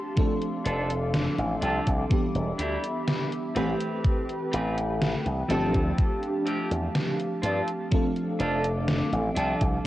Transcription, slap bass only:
0.66 1.26 F1 medium
1.38 1.55 A1 medium
1.62 1.79 C2 loud
1.87 2.04 C2 loud
2.11 muted slap bass stroke soft
2.35 2.52 E1 medium
2.59 2.76 D2 medium
3.56 3.73 A1 medium
4.53 5.14 A1 medium
5.26 5.42 C2 medium
5.50 5.74 G1 loud
5.74 5.91 D2 loud
6.71 6.87 E2 medium
7.43 7.60 G2 medium
8.40 9.00 F1 loud
9.13 9.29 A1 loud
9.37 9.53 C2 loud
9.61 9.78 C2 loud

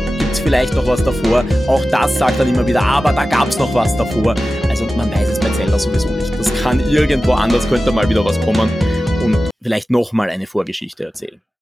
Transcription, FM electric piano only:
0.00 0.42 E3 medium
0.00 0.19 G#3 medium
0.00 0.20 D#4 medium
0.00 0.20 E4 medium
0.00 0.99 F#4 medium
0.00 0.47 B4 loud
0.00 0.72 C#5 loud
0.19 0.36 G#3 medium
0.19 0.37 D#4 medium
0.19 0.37 E4 medium
0.19 0.37 A#4 medium
0.45 0.63 G#3 medium
0.45 0.63 D#4 medium
0.45 0.63 E4 medium
0.45 0.63 B4 medium
0.71 0.89 G#3 medium
0.71 0.89 D#4 medium
0.71 0.89 E4 medium
0.71 0.89 C#5 medium
0.98 1.15 G#3 medium
0.98 1.15 D#4 medium
0.98 1.15 E4 medium
0.98 1.15 F#4 loud
1.24 1.41 G#3 medium
1.24 1.41 D#4 medium
1.24 1.41 E4 medium
1.24 1.41 A#4 loud
1.50 2.25 C#3 medium
1.50 1.92 G3 medium
1.50 1.92 D#4 medium
1.50 1.92 F4 medium
1.50 1.93 C5 medium
2.02 2.19 G3 medium
2.02 2.19 D#4 medium
2.02 2.19 F4 medium
2.02 2.20 C5 medium
2.28 2.45 G3 medium
2.28 2.45 D#4 medium
2.28 2.46 F4 medium
2.28 2.46 C5 medium
2.54 2.71 G3 medium
2.54 2.71 D#4 medium
2.54 2.72 F4 medium
2.54 2.72 G#4 medium
2.80 2.97 G3 medium
2.80 2.97 D#4 medium
2.80 2.98 F4 medium
2.80 2.98 C5 medium
3.06 3.23 G3 medium
3.06 3.24 D#4 medium
3.06 3.24 F4 medium
3.06 3.24 C5 loud
3.32 3.49 G3 medium
3.32 3.50 D#4 medium
3.32 3.50 F4 medium
3.32 3.50 G4 loud
3.58 4.33 C#3 medium
3.58 3.76 G3 medium
3.58 3.76 D#4 medium
3.58 3.76 F4 medium
3.58 3.76 C5 medium
3.85 4.02 G3 medium
3.85 4.02 D#4 medium
3.85 4.02 F4 medium
3.85 4.02 C5 loud
4.10 4.28 G3 medium
4.10 4.28 D#4 medium
4.10 4.28 F4 medium
4.10 4.28 C5 medium
4.37 4.54 G3 medium
4.37 4.54 D#4 medium
4.37 4.54 F4 medium
4.37 4.54 G#4 medium
4.62 4.80 G3 medium
4.62 4.80 D#4 medium
4.62 4.80 F4 medium
4.62 4.80 C5 medium
4.89 5.06 G3 medium
4.89 5.06 D#4 medium
4.89 5.06 F4 medium
4.89 5.07 G#4 medium
5.15 5.32 G3 medium
5.15 5.32 D#4 medium
5.15 5.33 F4 medium
5.15 5.33 C5 loud
5.41 5.58 G3 medium
5.41 5.58 D#4 medium
5.41 5.59 F4 medium
5.41 5.59 C#5 loud
5.67 5.84 G3 medium
5.67 5.84 D#4 medium
5.67 5.85 F4 medium
5.67 5.85 G4 medium
5.93 6.68 E3 medium
5.93 6.10 G#3 medium
5.93 6.10 D#4 medium
5.93 6.11 E4 medium
5.93 6.11 B4 loud
6.19 6.36 G#3 medium
6.19 6.37 D#4 medium
6.19 6.37 E4 medium
6.19 6.37 B4 medium
6.46 6.63 G#3 medium
6.46 6.63 D#4 medium
6.46 6.63 E4 medium
6.46 6.63 F#4 medium
6.71 6.89 G#3 medium
6.71 6.89 D#4 medium
6.71 6.89 E4 medium
6.71 6.89 B4 medium
6.98 7.15 G#3 medium
6.98 7.15 D#4 medium
6.98 7.15 E4 medium
6.98 7.15 B4 medium
7.24 7.41 G#3 medium
7.24 7.41 D#4 medium
7.24 7.41 E4 medium
7.24 7.41 B4 loud
7.50 7.67 G#3 medium
7.50 7.67 D#4 medium
7.50 7.67 E4 medium
7.50 7.68 C#5 loud
7.76 7.93 G#3 medium
7.76 7.93 D#4 medium
7.76 7.94 E4 medium
7.76 7.94 B4 medium
8.02 8.77 E3 medium
8.02 8.19 G#3 medium
8.02 8.20 D#4 medium
8.02 8.20 E4 medium
8.02 8.20 B4 loud
8.29 8.45 G#3 medium
8.29 8.46 D#4 medium
8.29 8.46 E4 medium
8.29 8.46 A#4 medium
8.55 8.72 G#3 medium
8.55 8.72 D#4 medium
8.55 8.72 E4 medium
8.55 8.72 B4 medium
8.80 8.97 G#3 medium
8.80 8.98 D#4 medium
8.80 8.98 E4 medium
8.80 8.98 B4 medium
9.07 9.24 G#3 medium
9.07 9.24 D#4 medium
9.07 9.24 E4 medium
9.07 9.24 B4 medium
9.32 9.50 G#3 medium
9.32 9.50 D#4 medium
9.32 9.50 E4 medium
9.32 9.50 C#5 loud

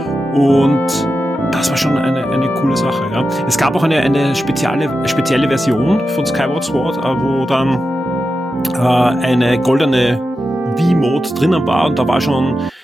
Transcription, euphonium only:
0.05 0.48 E3 soft
0.48 0.92 F3 medium
0.94 1.36 F3 soft
1.37 1.80 F3 soft
1.81 2.23 F3 soft
2.23 2.66 F3 soft
2.67 3.09 F3 soft
3.10 3.53 F3 soft
3.54 3.97 F3 soft
3.98 4.42 E3 soft
4.44 4.77 E3 soft
4.91 5.34 E3 soft
5.34 5.77 E3 soft
5.78 6.21 F3 soft
6.22 6.66 F3 soft
6.67 7.11 F3 soft
7.12 7.58 F3 soft
7.58 8.05 F3 soft
8.05 8.52 F3 soft
8.52 9.42 F3 soft
9.45 10.36 C4 medium
10.37 10.83 A#3 medium
10.84 11.29 A3 soft
11.30 12.70 A3 soft

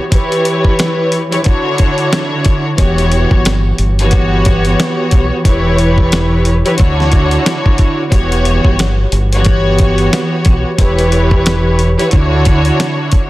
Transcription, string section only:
0.12 1.21 E3 loud
0.12 1.21 E4 medium
0.12 1.21 G4 loud
0.12 1.21 B4 loud
0.12 1.21 C#5 loud
1.31 1.45 E3 medium
1.31 1.42 E4 medium
1.31 1.45 G4 medium
1.31 1.45 B4 medium
1.31 1.43 C#5 loud
1.43 2.69 D3 loud
1.43 2.69 D4 loud
1.43 2.70 E4 loud
1.43 2.70 F#4 loud
1.43 2.70 C#5 loud
2.76 3.86 E3 loud
2.76 3.87 B3 medium
2.76 3.87 F#4 medium
2.76 3.87 G4 medium
2.76 3.87 C#5 loud
4.01 5.37 E3 loud
4.01 5.37 B3 loud
4.01 5.37 F#4 loud
4.01 5.37 G4 loud
4.01 5.38 C#5 loud
5.45 6.54 E3 loud
5.45 6.54 E4 medium
5.45 6.54 G4 loud
5.45 6.54 B4 loud
5.45 6.55 C#5 loud
6.65 6.78 E3 medium
6.65 6.76 E4 medium
6.65 6.78 G4 medium
6.65 6.78 B4 medium
6.65 6.76 C#5 loud
6.76 8.03 D3 loud
6.76 8.03 D4 medium
6.76 8.03 E4 loud
6.76 8.03 F#4 loud
6.76 8.03 C#5 loud
8.10 9.20 E3 loud
8.10 9.20 B3 medium
8.10 9.20 F#4 medium
8.10 9.20 G4 medium
8.10 9.20 C#5 loud
9.34 10.70 E3 loud
9.34 10.70 B3 loud
9.34 10.71 F#4 loud
9.34 10.71 G4 medium
9.34 10.71 C#5 loud
10.78 11.87 E3 loud
10.78 11.88 E4 medium
10.78 11.88 G4 medium
10.78 11.88 B4 loud
10.78 11.88 C#5 loud
11.98 12.11 E3 medium
11.98 12.09 E4 medium
11.98 12.11 G4 medium
11.98 12.12 B4 medium
11.98 12.10 C#5 loud
12.10 13.29 D3 loud
12.10 13.29 D4 loud
12.10 13.29 E4 loud
12.10 13.29 F#4 loud
12.10 13.29 C#5 loud

